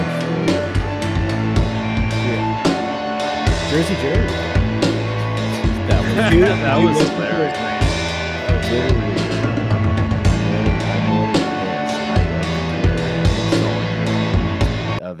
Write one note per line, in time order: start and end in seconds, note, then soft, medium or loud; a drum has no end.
0.00 0.46 E2 medium
0.00 0.46 B2 medium
0.00 0.19 E3 medium
0.00 0.47 E3 medium
0.00 0.20 G3 loud
0.00 0.21 B3 medium
0.00 0.22 E4 loud
0.09 0.22 D5 medium
0.20 0.46 E3 medium
0.20 0.35 G3 medium
0.20 0.34 B3 medium
0.20 0.34 E4 medium
0.20 0.37 B4 medium
0.20 ride medium
0.35 0.49 A#4 medium
0.35 muted clean electric guitar stroke medium
0.47 0.70 F#1 loud
0.47 1.00 D3 medium
0.47 0.73 F#3 medium
0.47 0.64 A3 medium
0.47 1.01 A3 medium
0.47 0.62 D4 medium
0.47 1.02 D4 medium
0.47 0.60 F#4 loud
0.47 0.76 A4 medium
0.47 snare loud
0.47 ride loud
0.61 0.75 A3 medium
0.61 0.76 D4 medium
0.61 0.77 F#4 medium
0.75 0.97 G1 medium
0.75 1.00 F#3 medium
0.75 0.89 A3 medium
0.75 0.88 D4 medium
0.75 0.88 F#4 medium
0.75 1.56 A4 loud
0.75 kick medium
0.75 ride medium
0.89 muted clean electric guitar stroke soft
1.01 1.27 G1 medium
1.01 1.54 A2 loud
1.01 1.43 A2 medium
1.01 1.43 E3 medium
1.01 1.55 E3 loud
1.01 1.17 A3 loud
1.01 1.56 A3 loud
1.01 1.16 C#4 medium
1.01 ride medium
1.05 1.14 E4 medium
1.15 1.44 A3 medium
1.15 1.43 C#4 medium
1.15 1.41 E4 medium
1.15 kick medium
1.29 1.54 A1 medium
1.29 ride medium
1.42 1.56 A3 medium
1.42 1.56 C#4 medium
1.42 1.54 E4 medium
1.56 1.79 A1 loud
1.56 2.09 A2 medium
1.56 2.10 E3 loud
1.56 1.99 A3 medium
1.56 1.98 C#4 medium
1.56 1.97 E4 loud
1.56 1.96 A4 loud
1.56 kick loud
1.56 crash medium
1.83 1.95 A1 medium
1.83 2.08 G5 loud
1.97 2.53 A1 medium
1.97 2.10 A3 medium
1.97 2.11 C#4 medium
1.97 2.12 E4 medium
1.97 2.12 A4 medium
1.97 kick medium
2.10 2.51 A2 medium
2.10 2.52 E3 loud
2.10 2.25 A3 loud
2.10 2.25 C#4 medium
2.10 2.24 E4 loud
2.10 2.22 A4 loud
2.10 2.39 G5 loud
2.10 crash medium
2.23 2.37 A3 medium
2.23 2.37 C#4 medium
2.23 2.37 E4 medium
2.23 2.38 A4 medium
2.38 2.66 A5 loud
2.38 muted overdriven electric guitar stroke soft
2.51 2.64 A3 medium
2.51 2.65 C#4 medium
2.51 2.64 E4 medium
2.51 2.63 A4 medium
2.64 3.31 D2 loud
2.64 3.06 D3 loud
2.64 2.91 A3 loud
2.64 2.81 D4 loud
2.64 2.79 F#4 medium
2.64 2.77 A4 loud
2.64 2.90 F#5 loud
2.64 snare loud
2.64 crash medium
2.78 2.92 D4 medium
2.78 2.93 F#4 medium
2.78 2.94 A4 medium
2.92 3.19 A3 medium
2.92 3.20 D4 medium
2.92 3.21 F#4 medium
2.92 3.21 A4 medium
2.92 3.16 F#5 loud
3.17 3.45 D3 loud
3.17 3.45 A3 loud
3.17 3.46 F#5 medium
3.17 crash medium
3.21 3.35 D4 loud
3.21 3.33 F#4 loud
3.21 3.32 A4 loud
3.33 3.47 D4 medium
3.33 3.46 F#4 medium
3.33 3.45 A4 medium
3.45 4.02 E2 medium
3.45 3.72 E3 medium
3.45 3.62 G3 loud
3.45 3.61 B3 medium
3.45 3.72 E5 medium
3.45 kick loud
3.45 snare soft
3.45 crash loud
3.49 3.59 E4 medium
3.60 3.73 G3 medium
3.60 3.74 B3 medium
3.60 3.75 E4 medium
3.73 4.27 E3 loud
3.73 4.16 G3 loud
3.73 4.15 B3 loud
3.73 4.13 E4 loud
3.73 3.80 C#5 medium
3.73 crash medium
4.00 5.60 B4 medium
4.14 4.48 E2 medium
4.14 4.28 G3 medium
4.14 4.29 B3 medium
4.14 4.30 E4 medium
4.14 kick medium
4.28 4.53 E3 loud
4.28 4.43 G3 medium
4.28 4.42 B3 medium
4.28 4.40 E4 loud
4.28 crash medium
4.41 4.55 G3 medium
4.41 4.54 B3 medium
4.41 4.53 E4 medium
4.55 4.77 A1 medium
4.55 4.96 A2 loud
4.55 4.97 E3 loud
4.55 4.71 A3 loud
4.55 4.69 C#4 medium
4.55 4.67 E4 loud
4.55 kick loud
4.69 4.98 A3 medium
4.69 4.97 C#4 medium
4.69 4.95 E4 medium
4.82 5.49 A1 loud
4.82 snare loud
4.82 crash medium
4.96 5.10 A3 medium
4.96 5.11 C#4 medium
4.96 5.12 E4 medium
5.10 5.36 E3 medium
5.10 5.37 A3 medium
5.10 5.38 C#4 medium
5.10 5.39 E4 medium
5.37 5.77 A2 loud
5.37 5.62 E3 loud
5.37 5.52 A3 loud
5.37 5.51 C#4 loud
5.37 5.49 E4 loud
5.37 crash medium
5.51 5.64 A3 medium
5.51 5.65 C#4 medium
5.51 5.66 E4 medium
5.64 5.86 F#1 loud
5.64 5.89 E3 medium
5.64 5.79 A3 medium
5.64 5.77 C#4 medium
5.64 5.76 E4 medium
5.64 kick medium
5.64 snare soft
5.77 5.90 A3 medium
5.77 5.90 C#4 medium
5.77 5.89 E4 medium
5.90 6.13 A1 loud
5.90 6.43 A2 loud
5.90 6.44 E3 loud
5.90 6.33 A3 loud
5.90 6.31 C#4 loud
5.90 6.30 E4 loud
5.90 kick loud
5.90 crash medium
6.18 6.29 A1 loud
6.18 6.71 G5 loud
6.31 6.87 A1 medium
6.31 6.45 A3 medium
6.31 6.45 C#4 medium
6.31 6.46 E4 medium
6.31 kick medium
6.44 6.85 A2 loud
6.44 6.72 E3 loud
6.44 6.60 A3 loud
6.44 6.58 C#4 loud
6.44 6.56 E4 loud
6.44 crash medium
6.57 6.72 A3 medium
6.57 6.72 C#4 medium
6.57 6.73 E4 medium
6.72 6.97 A5 loud
6.72 muted overdriven electric guitar stroke soft
6.85 6.99 A3 medium
6.85 6.99 C#4 medium
6.85 6.98 E4 medium
6.98 7.66 D2 loud
6.98 7.24 D3 loud
6.98 7.15 A3 loud
6.98 7.13 D4 medium
6.98 7.12 F#4 loud
6.98 7.07 F#5 loud
6.98 snare loud
6.98 crash medium
7.13 7.25 A3 medium
7.13 7.26 D4 medium
7.13 7.27 F#4 medium
7.25 7.51 D3 medium
7.25 7.52 A3 medium
7.25 7.53 D4 medium
7.25 7.54 F#4 medium
7.25 7.54 F#5 loud
7.52 7.79 D3 loud
7.52 7.68 A3 loud
7.52 7.67 D4 loud
7.52 7.64 F#4 loud
7.52 7.80 F#5 loud
7.52 crash medium
7.66 7.80 A3 medium
7.66 7.80 D4 medium
7.66 7.79 F#4 medium
7.79 8.37 E2 medium
7.79 8.05 E3 medium
7.79 7.95 G3 loud
7.79 7.94 B3 medium
7.79 7.92 E4 loud
7.79 8.07 G5 loud
7.79 kick loud
7.79 snare soft
7.79 crash loud
7.93 8.06 G3 medium
7.93 8.07 B3 medium
7.93 8.08 E4 medium
8.06 8.60 E3 loud
8.06 8.50 G3 loud
8.06 8.49 B3 loud
8.06 8.47 E4 loud
8.06 8.36 G5 loud
8.06 crash medium
8.36 9.95 E5 medium
8.48 8.82 E2 medium
8.48 8.61 G3 medium
8.48 8.62 B3 medium
8.48 8.63 E4 medium
8.48 kick medium
8.61 8.87 E3 loud
8.61 8.77 G3 loud
8.61 8.76 B3 loud
8.61 8.74 E4 loud
8.61 crash medium
8.75 8.89 G3 medium
8.75 8.88 B3 medium
8.75 8.88 E4 medium
8.88 9.12 A1 medium
8.88 9.30 A2 medium
8.88 9.30 E3 medium
8.88 9.04 A3 loud
8.88 9.03 C#4 loud
8.88 9.01 E4 loud
8.88 kick loud
9.02 9.31 A3 medium
9.02 9.29 C#4 medium
9.02 9.28 E4 medium
9.16 9.83 A1 loud
9.16 snare medium
9.29 9.43 A3 medium
9.29 9.44 C#4 medium
9.29 9.44 E4 medium
9.29 snare medium
9.42 9.69 E3 medium
9.42 9.70 A3 medium
9.42 9.71 C#4 medium
9.42 9.72 E4 medium
9.42 high tom medium
9.57 high tom medium
9.69 10.11 A2 loud
9.69 9.95 E3 medium
9.69 9.86 A3 loud
9.69 9.84 C#4 loud
9.69 9.83 E4 loud
9.69 mid tom loud
9.84 9.97 A3 medium
9.84 9.98 C#4 medium
9.84 9.99 E4 medium
9.84 mid tom medium
9.96 10.20 F#1 medium
9.96 10.23 E3 medium
9.96 10.12 A3 medium
9.96 10.11 C#4 medium
9.96 10.09 E4 medium
9.96 floor tom loud
10.10 10.24 A3 medium
10.10 10.24 C#4 medium
10.10 10.23 E4 medium
10.10 floor tom loud
10.24 10.47 A1 loud
10.24 10.77 A2 medium
10.24 10.78 E3 medium
10.24 10.68 A3 loud
10.24 10.66 C#4 loud
10.24 10.64 E4 loud
10.24 10.54 A4 loud
10.24 kick loud
10.24 splash medium
10.24 crash medium
10.52 10.63 A1 medium
10.52 10.79 A3 medium
10.52 10.80 C#4 medium
10.52 10.80 E4 medium
10.52 10.80 A4 medium
10.52 11.07 G5 loud
10.65 11.22 A1 medium
10.65 10.79 A3 medium
10.65 10.80 C#4 medium
10.65 10.80 E4 medium
10.65 kick medium
10.78 11.20 A2 medium
10.78 11.05 E3 medium
10.78 10.94 A3 medium
10.78 10.93 C#4 loud
10.78 10.91 E4 loud
10.78 10.92 A4 loud
10.78 crash medium
10.92 11.06 A3 medium
10.92 11.06 C#4 medium
10.92 11.06 E4 medium
10.92 11.08 A4 medium
11.07 11.34 A5 loud
11.07 muted overdriven electric guitar stroke medium
11.07 muted distorted electric guitar stroke soft
11.20 11.34 A3 medium
11.20 11.33 C#4 medium
11.20 11.33 E4 medium
11.20 11.33 A4 medium
11.33 12.01 D2 loud
11.33 11.59 D3 medium
11.33 11.49 A3 loud
11.33 11.48 D4 medium
11.33 11.47 A4 loud
11.33 11.60 F#5 loud
11.33 snare loud
11.33 crash medium
11.37 11.47 F#4 loud
11.48 11.61 A3 medium
11.48 11.62 D4 medium
11.48 11.63 F#4 medium
11.48 11.63 A4 medium
11.61 11.87 D3 medium
11.61 11.88 A3 medium
11.61 11.89 D4 medium
11.61 11.90 F#4 medium
11.61 11.90 A4 medium
11.61 11.89 F#5 loud
11.88 12.14 D3 loud
11.88 12.04 A3 loud
11.88 12.02 D4 loud
11.88 12.01 F#4 loud
11.88 12.02 A4 loud
11.88 12.18 F#5 loud
11.88 crash medium
12.02 12.16 A3 medium
12.02 12.15 D4 medium
12.02 12.14 F#4 medium
12.02 12.15 A4 medium
12.16 12.72 E2 medium
12.16 12.41 E3 loud
12.16 12.31 G3 medium
12.16 12.30 B3 loud
12.16 12.28 E4 loud
12.16 12.44 E5 medium
12.16 kick loud
12.16 snare soft
12.29 12.43 G3 medium
12.29 12.43 B3 medium
12.29 12.44 E4 medium
12.42 12.96 E3 loud
12.42 12.86 G3 loud
12.42 12.84 B3 loud
12.42 12.83 E4 loud
12.42 12.72 C#5 loud
12.42 crash medium
12.70 12.97 E3 medium
12.70 12.97 G3 medium
12.70 12.98 B3 medium
12.70 12.98 E4 medium
12.70 14.30 B4 medium
12.84 13.18 B1 medium
12.84 12.97 G3 medium
12.84 12.98 B3 medium
12.84 12.99 E4 medium
12.84 kick medium
12.97 13.23 E3 loud
12.97 13.13 G3 loud
12.97 13.11 B3 loud
12.97 13.10 E4 loud
12.97 crash medium
13.11 13.25 G3 medium
13.11 13.24 B3 medium
13.11 13.23 E4 medium
13.25 13.47 A1 medium
13.25 13.66 A2 medium
13.25 13.66 E3 loud
13.25 13.40 A3 loud
13.25 13.39 C#4 loud
13.25 13.38 E4 loud
13.25 kick loud
13.25 crash loud
13.39 13.68 A3 medium
13.39 13.66 C#4 medium
13.39 13.65 E4 medium
13.52 14.19 A1 loud
13.52 snare loud
13.52 crash medium
13.66 13.79 A3 medium
13.66 13.80 C#4 medium
13.66 13.81 E4 medium
13.79 14.05 E3 medium
13.79 14.06 A3 medium
13.79 14.07 C#4 medium
13.79 14.08 E4 medium
14.06 14.47 A2 loud
14.06 14.32 E3 loud
14.06 14.21 A3 loud
14.06 14.20 C#4 loud
14.06 14.18 E4 loud
14.06 crash medium
14.19 14.33 A3 medium
14.19 14.34 C#4 medium
14.19 14.35 E4 medium
14.33 14.56 F#1 loud
14.33 14.59 E3 medium
14.33 14.48 A3 medium
14.33 14.47 C#4 loud
14.33 14.45 E4 medium
14.33 kick medium
14.46 14.60 A3 medium
14.46 14.60 C#4 medium
14.46 14.59 E4 medium
14.59 14.83 A1 loud
14.59 14.99 A2 loud
14.59 14.99 E3 loud
14.59 14.99 A3 loud
14.59 14.99 C#4 loud
14.59 14.99 E4 loud
14.59 kick loud
14.59 crash medium
14.88 14.99 A1 loud
14.88 14.99 E3 medium
14.88 14.99 A3 medium
14.88 14.99 C#4 medium
14.88 14.99 E4 loud
14.88 14.99 C#5 medium